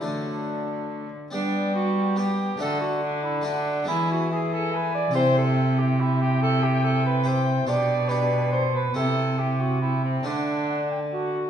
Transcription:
<<
  \new Staff \with { instrumentName = "Cornet" } { \time 3/4 \key d \mixolydian \tempo 4 = 141 d'2~ d'8 r8 | g''2 g''4 | fis''2 fis''4 | gis''4 gis''4 gis''4 |
g''2 g''4~ | g''2 g''4 | g''4 g''4. r8 | g''4 g''4 g''4 |
fis''4 fis''8 g''8 fis'4 | }
  \new Staff \with { instrumentName = "Cor anglais" } { \time 3/4 \key d \mixolydian a2~ a8 r8 | d'4 fis'4 g'4 | a'8 fis'8 d'8 e'8 d'4 | e'8 fis'8 gis'8 a'8 b'8 d''8 |
c''8 a'4 g'8 e'8 g'8 | a'8 g'8 a'8 b'8 c''4 | d''4 b'4 c''8 b'8 | a'4 g'8 fis'8 e'8 c'8 |
d'2 fis'4 | }
  \new Staff \with { instrumentName = "Bassoon" } { \time 3/4 \key d \mixolydian fis2~ fis8 r8 | b2 b4 | d'2 d'4 | e'4 e'4 e'4 |
e'2 e'4~ | e'2 e'4 | d'4 d'4. r8 | e'4 e'4 e'4 |
d'2~ d'8 r8 | }
  \new Staff \with { instrumentName = "Harpsichord" } { \time 3/4 \key d \mixolydian <a d'>2. | <b d'>2 <b d'>4 | <a d' fis'>2 <a d' fis'>4 | <gis b e'>2. |
<e' g'>2.~ | <e' g'>2 <e' g'>4 | <d' g'>4 <d' g'>2 | <c' e'>2. |
<a d'>2. | }
  \new Staff \with { instrumentName = "Harpsichord" } { \clef bass \time 3/4 \key d \mixolydian d2~ d8 r8 | g2. | d2. | e2. |
c2.~ | c2. | b,2. | c2. |
d2~ d8 r8 | }
  \new Staff \with { instrumentName = "Cello" } { \clef bass \time 3/4 \key d \mixolydian d2~ d8 r8 | g2. | d2. | e2. |
c2.~ | c2. | b,2. | c2. |
d2~ d8 r8 | }
>>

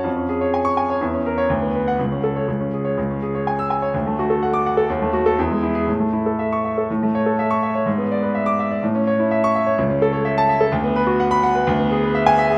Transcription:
\new Staff \with { instrumentName = "Grand piano" } { \time 2/4 \key cis \phrygian \tempo 4 = 125 << { r4 r16 cis'''8 r16 | r8. cis''16 r8. fis''16 | r8. cis''16 r8. cis''16 | \key a \major r4 r16 e'''8 r16 |
r4 r16 d'''8 r16 | r8. a'16 r8. gis'16 | r4 r16 cis'''8 r16 | r4 r16 cis'''8 r16 |
r4 r16 d'''8 r16 | r4 r16 cis'''8 r16 | r4 r16 a''8 r16 | r4 r16 b''8 r16 |
r4 r16 gis''8 r16 | } \\ { eis,16 cis'16 gis'16 cis''16 gis''8 gis''16 cis''16 | e,16 cis'16 ais'8 d,16 b16 b'8 | cis,16 cis'16 a'8 cis,16 cis'16 gis'8 | cis,16 cis'16 gis'16 cis''16 gis''8 gis''16 cis''16 |
d,16 a16 fis'16 a'16 fis''8 fis''16 a'16 | dis,16 a16 fis'8 e,16 gis16 e'8 | a,16 a16 e'16 a'16 e''8 e''16 a'16 | a,16 a16 cis''16 a'16 e''8 e''16 cis''16 |
gis,16 b16 d''16 b'16 e''8 e''16 d''16 | a,16 cis'16 cis''16 e'16 e''8 e''16 cis''16 | cis,16 cis'16 a'16 cis''16 e''8 e''16 a'16 | d,16 b16 b'16 fis'16 fis''8 fis''16 b'16 |
d,16 b16 gis'16 b'16 e''8 e''16 gis'16 | } >> }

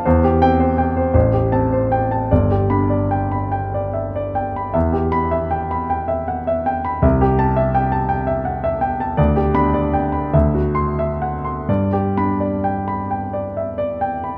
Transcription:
<<
  \new Staff \with { instrumentName = "Grand piano" } { \time 6/8 \key g \mixolydian \tempo 4. = 51 << { r8 g''8 r4 a''8 r8 | r8 b''8 r2 | \key g \major r8 b''8 r2 | r8 a''8 r2 |
r8 b''8 r4 c'''8 r8 | r8 b''8 r2 | } \\ { c''16 g'8 c''16 g''16 c''16 c''16 g'8 c''16 g''16 a''16 | d''16 g'8 d''16 g''16 b''16 g''16 d''16 e''16 d''16 g''16 b''16 | e''16 g'8 e''16 g''16 b''16 g''16 e''16 fis''16 e''16 g''16 b''16 | e''16 g'8 e''16 g''16 a''16 g''16 e''16 fis''16 e''16 g''16 a''16 |
d''16 g'8 d''16 g''16 b''16 e''16 fis'8 e''16 fis''16 c'''16 | d''16 g'8 d''16 g''16 b''16 g''16 d''16 e''16 d''16 g''16 b''16 | } >> }
  \new Staff \with { instrumentName = "Grand piano" } { \clef bass \time 6/8 \key g \mixolydian e,8 c'4 a,,8 c'4 | g,,8 d'4 r4. | \key g \major e,2. | c,2. |
d,8 d'4 d,4. | g,8 d'4 r4. | }
>>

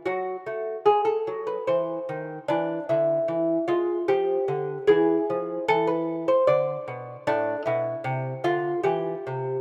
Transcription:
<<
  \new Staff \with { instrumentName = "Lute" } { \time 3/4 \key a \minor \tempo 4 = 75 << { fis'4 gis'16 a'8 b'16 bis'4 | d'8 e'4 f'8 g'4 | gis'4 a'16 b'8 c''16 d''4 | d'8 e'4 f'8 g'4 | } \\ { r2. | r2. | e'2 r4 | r2. | } >> }
  \new Staff \with { instrumentName = "Lute" } { \clef bass \time 3/4 \key a \minor fis8 a8 gis8 fis8 e8 dis8 | e8 d8 e8 gis8 f8 d8 | e8 f8 e4 d8 b,8 | a,8 b,8 c8 d8 e8 c8 | }
>>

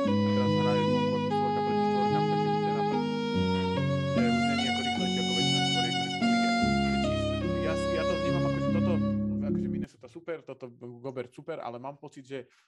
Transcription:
<<
  \new Staff \with { instrumentName = "Violin" } { \time 4/4 \key fis \major \tempo 4 = 73 b'4. gis'2 ais'8~ | ais'8 cis''8 eis''8 fis''8 fis''4. eis''8~ | eis''8 dis''8 cis''2 r4 | }
  \new Staff \with { instrumentName = "Felt piano" } { \clef bass \time 4/4 \key fis \major gis,8 dis8 b4 gis8 dis4 b8 | fis,8 cis8 ais4 fis8 cis4 ais8 | cis,8 gis,8 eis4 cis8 gis,4 eis8 | }
>>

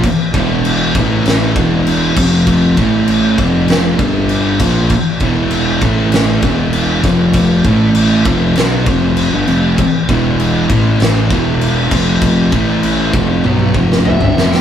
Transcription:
<<
  \new Staff \with { instrumentName = "Lead electric guitar" } { \time 4/4 \key a \mixolydian \tempo 4 = 98 r1 | r1 | r1 | r1 |
r1 | r2. e''8. g''16 | }
  \new Staff \with { instrumentName = "Distorted electric guitar" } { \clef bass \time 4/4 \key a \mixolydian r8 <e, b, e>4 <a, e a>4 <e, b, e>4 <f, c f>8~ | <f, c f>8 <a, e a>4 <f, c f>4 <g, d g>4 <ais, f ais>8 | r8 <e, b, e>4 <a, e a>4 <e, b, e>4 <f, c f>8~ | <f, c f>8 <a, e a>4 <f, c f>8 <b, fis b>8 <f, c f>8. <g, d>16 <f, c f>8 |
r8 <e, b, e>4 <a, e a>4 <e, b, e>4 <f, c f>8~ | <f, c f>8 <a, e a>4 <f, c f>8 <b, fis b>8 <f, c f>8. <g, d>16 <f, c f>8 | }
  \new Staff \with { instrumentName = "Distorted electric guitar" } { \clef bass \time 4/4 \key a \mixolydian r8 <e, b, e>4 <a, e a>4 <e, b, e>4 <f, c f>8~ | <f, c f>8 <a, e a>4 <f, c f>4 <g, d g>4 <ais, f ais>8 | r8 <e, b, e>4 <a, e a>4 <e, b, e>4 <f, c f>8~ | <f, c f>8 <a, e a>4 <f, c f>8 <b, fis b>8 <f, c f>8. <g, d>16 <f, c f>8 |
r8 <e, b, e>4 <a, e a>4 <e, b, e>4 <f, c f>8~ | <f, c f>8 <a, e a>4 <f, c f>8 <b, fis b>8 <f, c f>8. <g, d>16 <f, c f>8 | }
  \new Staff \with { instrumentName = "Fingered electric bass" } { \clef bass \time 4/4 \key a \mixolydian r8 e,,4 a,,4 e,,4 f,,8~ | f,,8 a,,4 f,,4 g,,4 ais,,8 | r8 e,,4 a,,4 e,,4 f,,8~ | f,,8 a,,4 f,,8 b,,8 f,,8. g,,16 f,,8 |
r8 e,,4 a,,4 e,,4 f,,8~ | f,,8 a,,4 f,,8 b,,8 f,,8. g,,16 f,,8 | }
  \new DrumStaff \with { instrumentName = "Drums" } \drummode { \time 4/4 <cymc bd>8 <cymc bd>8 cymc8 <cymc bd>8 <cymc sn>8 <cymc bd>8 cymc8 <cymc bd>8 | <cymc bd>8 <cymc bd>8 cymc8 <cymc bd>8 <cymc sn>8 <cymc bd>8 cymc8 <cymc bd>8 | <cymc bd>8 <cymc bd>8 cymc8 <cymc bd>8 <cymc sn>8 <cymc bd>8 cymc8 <cymc bd sn>8 | <cymc bd>8 <cymc bd>8 cymc8 <cymc bd>8 <cymc sn>8 <cymc bd>8 cymc8 cymc8 |
<cymc bd>8 <cymc bd>8 cymc8 <cymc bd>8 <cymc sn>8 <cymc bd>8 cymc8 <cymc bd>8 | <cymc bd>8 <cymc bd>8 cymc8 <cymc bd>8 tommh16 tommh16 bd16 sn16 toml16 toml16 sn16 sn16 | }
>>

